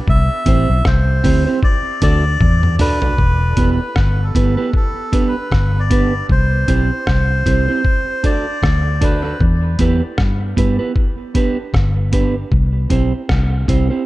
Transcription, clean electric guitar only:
0.46 0.67 C4 medium
0.46 0.68 E4 medium
0.46 0.68 G4 medium
0.46 0.68 C5 medium
1.24 1.45 C4 medium
1.24 1.45 E4 medium
1.24 1.46 G4 medium
1.24 1.45 C5 medium
1.46 1.59 C4 medium
1.46 1.59 E4 medium
1.46 1.59 G4 medium
1.46 1.59 C5 medium
2.02 2.23 D4 medium
2.02 2.23 F#4 medium
2.02 2.24 A4 loud
2.02 2.24 D5 loud
2.79 3.01 D4 medium
2.79 3.01 F#4 medium
2.79 3.01 A4 medium
2.79 3.01 D5 medium
3.02 3.15 D4 soft
3.02 3.15 F#4 medium
3.02 3.14 A4 medium
3.02 3.14 D5 medium
3.57 3.78 B3 medium
3.57 3.79 E4 medium
3.57 3.79 G4 medium
3.57 3.79 B4 medium
4.35 4.56 B3 medium
4.35 4.56 E4 medium
4.35 4.57 G4 medium
4.35 4.56 B4 medium
4.57 4.70 B3 medium
4.57 4.70 E4 medium
4.57 4.70 G4 medium
4.57 4.69 B4 medium
5.12 5.34 B3 medium
5.12 5.34 D4 medium
5.12 5.34 G4 medium
5.12 5.35 B4 medium
5.90 6.12 B3 medium
5.90 6.12 D4 medium
5.90 6.12 G4 medium
5.90 6.13 B4 medium
6.68 6.89 C4 medium
6.68 6.90 E4 medium
6.68 6.90 G4 medium
6.68 6.90 C5 medium
7.46 7.67 C4 medium
7.46 7.67 E4 medium
7.46 7.68 G4 medium
7.46 7.67 C5 medium
7.68 7.81 C4 medium
7.68 7.81 E4 medium
7.68 7.81 G4 medium
7.68 7.80 C5 medium
8.23 8.45 D4 medium
8.23 8.45 F#4 medium
8.23 8.46 A4 medium
8.23 8.46 D5 medium
9.01 9.23 D4 medium
9.01 9.23 F#4 medium
9.01 9.23 A4 medium
9.01 9.23 D5 loud
9.24 9.37 D4 soft
9.24 9.37 F#4 medium
9.24 9.36 A4 medium
9.24 9.36 D5 medium
9.79 10.00 B3 medium
9.79 10.01 E4 medium
9.79 10.01 G4 medium
9.79 10.01 B4 medium
10.56 10.78 B3 medium
10.56 10.79 E4 medium
10.56 10.79 G4 medium
10.56 10.78 B4 medium
10.79 10.92 B3 soft
10.79 10.92 E4 medium
10.79 10.92 G4 medium
10.79 10.91 B4 medium
11.34 11.56 B3 medium
11.34 11.56 D4 medium
11.34 11.57 G4 medium
11.34 11.57 B4 medium
12.12 12.34 B3 medium
12.12 12.34 D4 medium
12.12 12.34 G4 medium
12.12 12.34 B4 medium
12.90 13.11 C4 medium
12.90 13.12 E4 medium
12.90 13.12 G4 medium
12.90 13.12 C5 medium
13.68 13.89 C4 medium
13.68 13.89 E4 medium
13.68 13.90 G4 medium
13.68 13.89 C5 medium
13.90 14.03 C4 medium
13.90 14.03 E4 medium
13.90 14.03 G4 medium
13.90 14.03 C5 medium

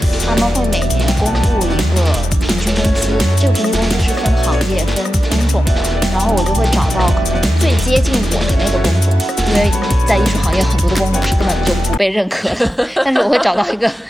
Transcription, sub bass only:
0.02 0.89 E1 loud
0.91 1.42 B1 loud
1.44 1.80 E1 loud
1.79 2.13 E2 loud
2.14 2.83 E1 medium
2.85 3.21 F#1 loud
3.20 3.54 F#2 loud
3.73 4.07 E1 medium
4.26 4.63 B1 loud
4.61 4.95 F#1 medium
5.32 5.66 C#2 medium
5.67 6.54 E1 loud
6.55 7.07 B1 loud
7.08 7.45 E1 loud
7.43 7.77 E2 loud
7.79 8.48 E1 medium
8.49 8.86 F#1 loud
8.85 9.19 F#2 loud
9.38 9.72 E1 medium
9.91 10.27 B1 loud
10.26 10.60 F#1 loud
10.61 10.80 B1 medium
10.79 11.30 F#1 loud
11.32 11.97 E1 loud

